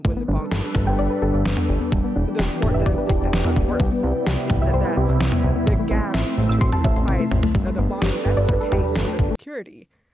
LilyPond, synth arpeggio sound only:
\new Staff \with { instrumentName = "Synth arpeggio sound" } { \time 4/4 \key g \major \tempo 4 = 128 a16 b16 d'16 r16 a'16 r8 g''16 d''16 b'16 a'16 r8 b16 r16 b16 | g16 b16 d'16 r16 g'16 r8 e''16 d''16 b'16 g'16 r8 b16 r16 b16 | g16 b16 c'16 r16 g'16 r8 e''16 c''16 b'16 g'16 r8 b16 r16 b16 | e16 a16 c'16 r16 e''16 r8 e'''16 c'''16 a''16 e''16 r8 a16 r16 a16 |
g16 a16 b16 r16 g'16 r8 d''16 b'16 a'16 g'16 r8 a16 r16 a16 | }